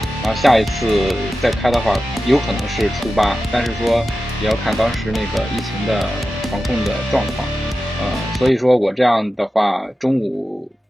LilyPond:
<<
  \new Staff \with { instrumentName = "Lead electric guitar" } { \time 4/4 \key d \minor \tempo 4 = 141 a''4 f''2 r4 | a''8 g''8 f''8 f''8 g''8 f''8 d''8 d''8 | f''2 r2 | a''8 g''4 f''8 d''2~ |
d''2. a''4 | }
  \new Staff \with { instrumentName = "Distorted electric guitar" } { \clef bass \time 4/4 \key d \minor <d, a, d>8 <f, c f>8 <d, a,>8 <d, a, d>4 <g, d g>8 <f, c f>8 <d, a,>8 | <d, a, d>8 <c g c'>8 <bes, f bes>4 <g, d g>8 <e, b, e>8 <d, a,>8 <d, a, d>8~ | <d, a, d>8 <f, c f>8 <d, a,>8 <d, a, d>4 <g, d g>8 <f, c f>8 <d, a,>8 | <d, a, d>8 <c g c'>8 <bes, f bes>4 <g, d g>8 <e, b, e>8 <d, a,>8 <d, a, d>8 |
<c g c'>4 <d, a, d>4 <f, c f>4 <e a>4 | }
  \new Staff \with { instrumentName = "Distorted electric guitar" } { \clef bass \time 4/4 \key d \minor <d, a, d>8 <f, c f>8 <d, a,>8 <d, a, d>4 <g, d g>8 <f, c f>8 <d, a,>8 | <d, a, d>8 <c g c'>8 <bes, f bes>4 <g, d g>8 <e, b, e>8 <d, a,>8 <d, a, d>8~ | <d, a, d>8 <f, c f>8 <d, a,>8 <d, a, d>4 <g, d g>8 <f, c f>8 <d, a,>8 | <d, a, d>8 <c g c'>8 <bes, f bes>4 <g, d g>8 <e, b, e>8 <d, a,>8 <d, a, d>8 |
<c g c'>4 <d, a, d>4 <f, c f>4 <a, e a>4 | }
  \new Staff \with { instrumentName = "Fingered electric bass" } { \clef bass \time 4/4 \key d \minor d,,8 f,,8 d,,8 d,,4 g,,8 f,,8 d,,8 | d,,8 c,8 bes,,4 g,,8 e,,8 d,,8 d,,8~ | d,,8 f,,8 d,,8 d,,4 g,,8 f,,8 d,,8 | d,,8 c,8 bes,,4 g,,8 e,,8 d,,8 d,,8 |
c,4 d,,4 f,,4 a,,4 | }
  \new DrumStaff \with { instrumentName = "Drums" } \drummode { \time 4/4 <cymc bd>8 bd8 <cymc sn>8 bd8 cymc8 bd8 <cymc sn>8 bd8 | <cymc bd>8 bd8 <cymc sn>4 <cymc bd>8 bd8 <cymc sn>8 bd8 | <cymc bd>8 bd8 <cymc sn>8 bd8 cymc8 bd8 <cymc sn>8 bd8 | <cymc bd>8 bd8 <cymc sn>4 <cymc bd>8 bd8 <cymc sn>8 bd8 |
<cymc bd>4 <cymc sn>4 <cymc bd>4 sn8 bd16 tomfh16 | }
>>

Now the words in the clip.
然后下一次再开的话，有可能是初八，但是说也要看当时那个疫情的防控的状况，呃，所以说我这样的话，中午